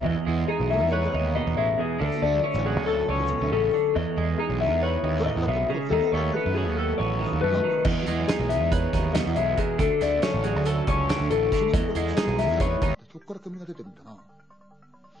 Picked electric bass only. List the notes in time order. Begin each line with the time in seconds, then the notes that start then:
0.06 E2
0.27 E2
0.60 B1
0.82 E2
1.14 D#2
1.47 E2
1.57 A1
2.01 D2
2.23 D2
2.55 A1
2.77 D2
3.09 C#2
3.41 D2
3.52 A1
3.96 E2
4.17 E2
4.49 B1
4.71 E2
5.03 D#2
5.36 E2
5.47 B1
5.91 D#2
6.13 D#2
6.46 F#2
6.68 D#2
7.00 A1
7.32 D#2
7.44 F#2
7.85 E2
8.08 E2
8.39 B1
8.61 E2
8.93 D#2
9.26 E2
9.37 B1
9.80 D2
10.02 D2
10.34 A1
10.56 D2
10.87 C#2
11.20 D2
11.31 A1
11.74 E2
11.96 E2
12.28 B1
12.50 E2
12.82 D#2